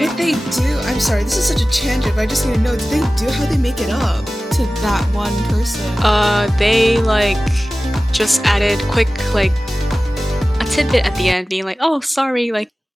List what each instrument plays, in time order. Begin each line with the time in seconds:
Already playing: grand piano C3 G3 C4 E4 A4, ambient pad A4 E5 G5 C6
0.08 synth pluck C5, clap, closed hi-hat, tambourine
0.21 synth pluck C4, snare, closed hi-hat, tambourine
0.33 grand piano G2 G3 C4 E4 A4, synth pluck E5, snare, open hi-hat, tambourine
0.46 synth pluck C4, snare, closed hi-hat, tambourine
0.57 analog synth bass G1, grand piano G2 G3 B3 D4 A4 B4, synth pluck A4, ambient pad D5 B5, digital synth lead B5, synth texture A6, kick, closed hi-hat, tambourine, crash
0.70 synth pluck D4, closed hi-hat, tambourine
0.82 synth pluck D4, open hi-hat, tambourine
0.95 analog synth bass G1, synth pluck A4, closed hi-hat, tambourine
1.07 synth pluck D4, kick, clap, closed hi-hat, tambourine
1.19 synth pluck D4, closed hi-hat, tambourine
1.32 analog synth bass G1, synth pluck D4, grand piano B4, digital synth lead B5, open hi-hat, tambourine
1.44 synth pluck A4, closed hi-hat, tambourine
1.56 synth pluck D4, kick, closed hi-hat, tambourine
1.69 synth pluck D4, closed hi-hat, tambourine
1.80 analog synth bass G1, synth pluck F#4, open hi-hat, tambourine
1.94 synth pluck D4, closed hi-hat, tambourine
2.05 synth pluck A4, grand piano B4, digital synth lead B5, kick, clap, closed hi-hat, tambourine
2.18 analog synth bass G1, synth pluck D4, closed hi-hat, tambourine
2.30 grand piano D3 G3 B3 D4 A4, synth pluck C5, open hi-hat, tambourine
2.43 synth pluck D4, closed hi-hat, tambourine
2.54 analog synth bass D2, grand piano A3 D4 A4, synth pluck G4, digital synth lead A5, ambient pad D6, kick, closed hi-hat, tambourine
2.67 synth pluck A3, closed hi-hat, tambourine
2.79 synth pluck A3, open hi-hat, tambourine
2.92 analog synth bass D2, synth pluck G4, closed hi-hat, tambourine
3.04 synth pluck A3, grand piano G4, digital synth lead G5, kick, clap, closed hi-hat, tambourine
3.17 synth pluck A3, closed hi-hat, tambourine
3.28 analog synth bass A1, synth pluck A3, open hi-hat, tambourine
3.41 synth pluck G4, closed hi-hat, tambourine
3.53 synth pluck A3, kick, closed hi-hat, tambourine
3.66 synth pluck A3, closed hi-hat, tambourine
3.77 analog synth bass D2, synth pluck E4, open hi-hat, tambourine
3.90 synth pluck A3, closed hi-hat, tambourine
4.02 synth pluck G4, kick, clap, closed hi-hat, tambourine
4.15 analog synth bass G2, synth pluck A3, closed hi-hat, tambourine
4.27 grand piano G3 A3 D4 A4, synth pluck B4, open hi-hat, tambourine
4.39 synth pluck A3, closed hi-hat, tambourine
4.51 analog synth bass A#1, grand piano A#2 F3 A#4, synth pluck F4, ambient pad A#4 F5 D6, digital synth lead A#5, kick, closed hi-hat, tambourine
4.64 synth pluck A#3, closed hi-hat, tambourine
4.76 synth pluck A#3, open hi-hat, tambourine
4.88 analog synth bass A#1, synth pluck F4, closed hi-hat, tambourine
5.00 synth pluck A#3, kick, clap, closed hi-hat, tambourine
5.13 synth pluck A#3, closed hi-hat, tambourine
5.25 analog synth bass A#1, synth pluck A#3, grand piano A#4, digital synth lead A#5, open hi-hat, tambourine
5.38 synth pluck F4, closed hi-hat, tambourine
5.49 synth pluck A#3, kick, closed hi-hat, tambourine
5.62 synth pluck A#3, closed hi-hat, tambourine
5.74 analog synth bass A#1, synth pluck D4, open hi-hat, tambourine
5.87 synth pluck A#3, closed hi-hat, tambourine
5.99 synth pluck F4, grand piano A#4, digital synth lead A#5, kick, clap, closed hi-hat, tambourine
6.12 analog synth bass A#1, synth pluck A#3, closed hi-hat, tambourine
6.23 grand piano F3 A#3 D4 A#4, synth pluck A4, open hi-hat, tambourine
6.36 synth pluck A#3, closed hi-hat, tambourine
6.48 analog synth bass C2, grand piano C3 G3 C4 E4 G4 A4, synth pluck G4, ambient pad A4 E5 G5 C6, digital synth lead G5, kick, closed hi-hat, tambourine
6.61 synth pluck C4, closed hi-hat, tambourine
6.72 synth pluck C4, open hi-hat, tambourine
6.85 analog synth bass C2, synth pluck G4, closed hi-hat, tambourine
6.97 synth pluck C4, grand piano G4, digital synth lead G5, kick, clap, closed hi-hat, tambourine
7.10 synth pluck C4, closed hi-hat, tambourine
7.22 analog synth bass G1, synth pluck C4, open hi-hat, tambourine
7.34 synth pluck G4, closed hi-hat, tambourine
7.46 synth pluck C4, kick, closed hi-hat, tambourine
7.59 synth pluck C4, closed hi-hat, tambourine
7.71 analog synth bass C2, synth pluck E4, open hi-hat, tambourine
7.84 synth pluck C4, closed hi-hat, tambourine
7.95 synth pluck G4, kick, clap, closed hi-hat, tambourine
8.08 analog synth bass C2, synth pluck C4, closed hi-hat, tambourine
8.20 grand piano G2 G3 C4 E4 G4, synth pluck A4, open hi-hat, tambourine
8.33 synth pluck C4, closed hi-hat, tambourine
8.45 analog synth bass G1, grand piano G3 B3 D4 A4 B4, synth pluck A4, ambient pad D5 B5, digital synth lead B5, kick, closed hi-hat, tambourine
8.58 synth pluck D4, closed hi-hat, tambourine
8.69 synth pluck D4, open hi-hat, tambourine
8.82 analog synth bass G1, synth pluck A4, closed hi-hat, tambourine
8.94 synth pluck D4, kick, clap, closed hi-hat, tambourine
9.06 synth pluck D4, closed hi-hat, tambourine
9.18 analog synth bass G1, synth pluck D4, grand piano B4, digital synth lead B5, open hi-hat, tambourine
9.31 synth pluck A4, closed hi-hat, tambourine
9.43 synth pluck D4, kick, closed hi-hat, tambourine
9.56 synth pluck D4, closed hi-hat, tambourine
9.68 analog synth bass G1, synth pluck F#4, open hi-hat, tambourine
9.81 synth pluck D4, closed hi-hat, tambourine
9.92 synth pluck A4, grand piano B4, digital synth lead B5, kick, clap, closed hi-hat, tambourine
10.05 analog synth bass G1, synth pluck D4, closed hi-hat, tambourine
10.17 grand piano D3 G3 B3 D4 A4, synth pluck C5, open hi-hat, tambourine
10.30 synth pluck D4, closed hi-hat, tambourine
10.41 analog synth bass D2, grand piano D3 G3 A3 D4 A4, synth pluck G4, digital synth lead A5, ambient pad D6, kick, closed hi-hat, tambourine
10.54 synth pluck A3, closed hi-hat, tambourine
10.66 synth pluck A3, open hi-hat, tambourine
10.79 analog synth bass D2, synth pluck G4, closed hi-hat, tambourine
10.90 synth pluck A3, grand piano G4, digital synth lead G5, kick, clap, closed hi-hat, tambourine
11.04 synth pluck A3, closed hi-hat, tambourine
11.15 analog synth bass A1, synth pluck A3, open hi-hat, tambourine
11.28 synth pluck G4, closed hi-hat, tambourine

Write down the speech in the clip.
What they do? I'm sorry, this is such a tangent, but I just need to know: Did they do how they make it up? To that one person. uh they like just added quick like a tidbit at the end being like, "Oh, sorry, like